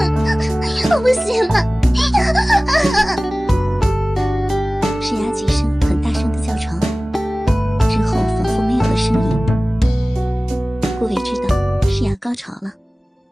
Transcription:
0.00 1.46 D2 loud
0.00 1.79 D3 medium
0.00 1.13 A4 medium
0.16 0.82 A3 medium
0.16 snare soft
0.16 closed hi-hat medium
0.49 1.15 F#4 soft
0.49 closed hi-hat medium
0.83 1.48 A3 medium
0.83 snare loud
0.83 closed hi-hat medium
1.16 1.81 F#4 soft
1.16 1.32 E5 medium
1.16 closed hi-hat medium
1.32 1.48 F#5 medium
1.49 1.81 A1 medium
1.49 1.82 A3 soft
1.49 1.81 A5 medium
1.49 closed hi-hat medium
1.83 3.46 B1 medium
1.83 3.79 B2 medium
1.83 kick loud
1.83 closed hi-hat loud
2.17 2.81 F#3 medium
2.17 closed hi-hat medium
2.50 3.16 D4 soft
2.50 closed hi-hat medium
2.83 3.49 F#3 medium
2.83 snare loud
2.83 closed hi-hat medium
3.17 3.82 D4 soft
3.17 3.23 G4 medium
3.17 closed hi-hat medium
3.24 3.31 F#4 medium
3.31 3.49 G4 medium
3.49 3.81 F#1 medium
3.49 3.82 F#3 medium
3.49 3.81 B4 medium
3.49 kick medium
3.49 closed hi-hat medium
3.82 5.45 G1 medium
3.82 4.48 G3 medium
3.82 4.13 A4 medium
3.82 kick loud
3.82 closed hi-hat medium
4.16 4.80 D4 medium
4.16 4.50 F#4 medium
4.16 snare soft
4.16 closed hi-hat soft
4.49 5.14 G3 medium
4.49 4.81 G4 medium
4.49 closed hi-hat medium
4.82 5.47 D4 medium
4.82 5.53 A4 medium
4.82 snare loud
4.82 closed hi-hat medium
5.15 5.80 G3 soft
5.15 closed hi-hat medium
5.48 5.80 C#2 medium
5.48 5.81 D4 medium
5.48 kick medium
5.48 closed hi-hat medium
5.81 7.44 D2 loud
5.81 7.77 D3 medium
5.81 kick loud
5.81 closed hi-hat medium
6.15 6.80 A3 medium
6.15 closed hi-hat medium
6.48 7.77 F#5 soft
6.48 closed hi-hat medium
6.81 7.45 A3 medium
6.81 snare loud
6.81 closed hi-hat medium
7.14 7.49 G4 medium
7.14 7.79 A4 soft
7.14 closed hi-hat medium
7.47 7.79 G1 medium
7.47 7.79 A3 medium
7.47 7.80 B4 medium
7.47 kick medium
7.47 closed hi-hat medium
7.80 8.77 A1 medium
7.80 8.46 A3 medium
7.80 8.11 A4 medium
7.80 kick loud
7.80 closed hi-hat loud
8.13 8.79 E4 soft
8.13 8.44 F#4 medium
8.13 snare soft
8.13 closed hi-hat medium
8.44 8.80 A3 soft
8.44 8.81 G4 medium
8.44 closed hi-hat medium
8.80 9.44 A1 medium
8.80 9.47 A3 medium
8.80 9.52 A4 medium
8.80 snare soft
9.14 9.80 E4 soft
9.14 high tom medium
9.31 mid tom medium
9.48 9.80 A1 medium
9.48 9.81 A3 medium
9.48 mid tom medium
9.81 11.45 B1 medium
9.81 10.49 B3 medium
9.81 kick loud
9.81 crash medium
10.15 10.82 F#4 medium
10.15 closed hi-hat soft
10.48 11.15 B3 medium
10.48 closed hi-hat medium
10.82 11.48 F#4 medium
10.82 snare loud
10.82 closed hi-hat medium
11.16 11.81 B3 medium
11.16 11.50 B4 medium
11.16 closed hi-hat medium
11.49 11.81 F#1 medium
11.49 11.82 F#4 medium
11.49 11.81 D5 medium
11.49 kick medium
11.49 closed hi-hat medium
11.82 12.15 G1 medium
11.82 12.15 G3 medium
11.82 kick loud
11.82 closed hi-hat medium

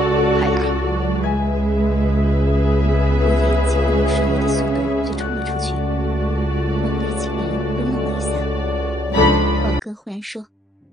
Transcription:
0.00 1.21 C#2 medium
0.00 1.22 C#2 medium
0.00 0.86 F#4 medium
0.00 1.22 F#4 medium
0.00 1.22 A4 medium
0.00 1.22 D5 medium
0.00 0.82 C#6 soft
0.00 0.83 E6 soft
0.87 1.25 F#3 medium
1.23 5.16 C#2 medium
1.23 5.16 C#2 soft
1.23 2.84 G#3 medium
1.23 5.16 G#4 medium
1.23 5.16 B4 medium
1.23 5.16 E5 medium
1.23 5.15 G#5 soft
1.23 5.13 G#6 soft
2.84 3.62 B3 medium
3.63 5.21 C#4 medium
5.20 9.11 C#2 medium
5.20 8.91 C#2 soft
5.20 8.75 A3 soft
5.20 8.91 F#4 soft
5.20 8.91 A4 soft
5.20 7.93 D5 soft
5.20 9.10 F#5 soft
5.20 9.10 F#6 soft
7.96 9.11 D5 soft
9.14 9.79 C#2 medium
9.14 9.79 F3 medium
9.14 9.79 D4 medium
9.14 9.79 A4 medium
9.14 9.79 D5 medium
9.14 9.79 B5 medium
9.14 9.79 D6 soft
9.14 9.79 D#6 soft

